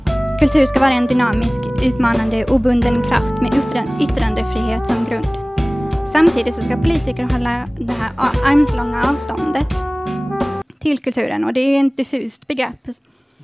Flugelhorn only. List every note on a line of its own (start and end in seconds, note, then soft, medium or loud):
0.09 0.45 E5 loud
0.43 1.13 D5 loud
1.12 1.45 B4 medium
1.46 2.04 B4 medium
2.03 2.49 D5 medium
2.84 3.20 B4 loud
3.19 3.87 A4 loud
3.88 4.14 F#4 medium
4.17 4.25 F4 medium
4.23 4.81 F#4 loud
4.80 4.93 G4 medium
4.92 5.25 A4 medium
5.26 7.62 G4 medium
8.35 8.72 B4 loud
8.70 9.38 A4 loud
9.39 9.54 F#4 medium
9.73 10.25 F#4 loud
10.30 10.62 G4 loud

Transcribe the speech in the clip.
Kultur ska vara en dynamisk, utmanande, obunden kraft med yttrandefrihet som grund. Samtidigt så ska politiker hålla det här armslånga avståndet till kulturen och det är ett diffust begrepp.